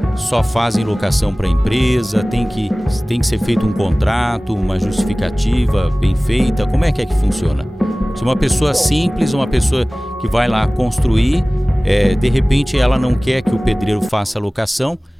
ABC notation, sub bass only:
X:1
M:4/4
L:1/16
Q:"Swing 16ths" 1/4=85
K:Dlyd
V:1 name="Sub bass" clef=bass
z6 F,,, z G,,, z4 D,,, z2 | z6 C,, z3 E,,,4 F,,,2- | F,,,6 F,,, z G,,, z4 D,,, z2 | z6 C,, z3 E,,,4 F,,,2- |
F,,,6 F,,, z G,,, z4 D,,, z2 |]